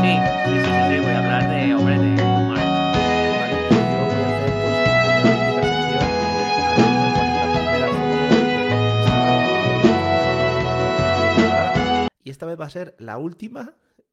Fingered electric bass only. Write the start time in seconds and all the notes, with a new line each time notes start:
Already playing: B1
0.45 B1
0.63 F#1
1.02 B1
1.79 A1
2.56 D#2
2.94 E2
3.52 E2
3.71 B1
4.09 G#1
4.86 B1
5.63 D#2
6.00 E2
6.58 E2
6.76 B1
7.15 E2
7.91 D#2
8.68 A1
9.07 B1
9.64 B1
9.83 F#1
10.21 E1
10.99 F#1
11.75 E2